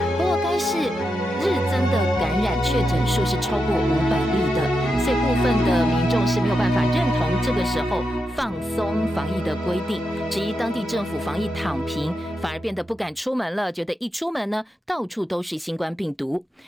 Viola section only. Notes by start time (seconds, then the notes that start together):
Already playing: G#3 G#4
0.99 F#4
3.49 A3
4.88 B3 E4
6.47 B3 D#4
8.48 G#3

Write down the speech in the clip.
不过该市。日增的感染确诊数是超过五百例的，所以部分的民众是没有办法认同这个时候放松防疫的规定，质疑当地政府防疫躺平，反而变得不敢出门了，觉得一出门呢，到处都是新冠病毒。